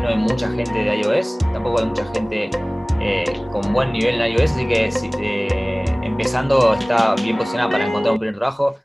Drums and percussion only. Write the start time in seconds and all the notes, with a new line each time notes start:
0.28 cross-stick, closed hi-hat
0.66 closed hi-hat
1.03 closed hi-hat
1.40 kick, closed hi-hat
1.78 closed hi-hat
1.98 cross-stick
2.15 cross-stick, closed hi-hat
2.52 cross-stick, closed hi-hat
2.89 kick, closed hi-hat
3.26 cross-stick, closed hi-hat
3.63 closed hi-hat
4.01 closed hi-hat
4.38 kick, closed hi-hat
4.75 closed hi-hat
4.95 cross-stick
5.12 cross-stick, closed hi-hat
5.49 kick, cross-stick, closed hi-hat
5.87 kick, closed hi-hat
6.24 cross-stick, closed hi-hat
6.61 closed hi-hat
6.81 snare
6.98 snare, closed hi-hat
7.17 snare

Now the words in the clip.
No hay mucha gente de iOS, tampoco hay mucha gente eh, con buen nivel en iOS, así que eh, empezando está bien posicionada para encontrar un primer trabajo.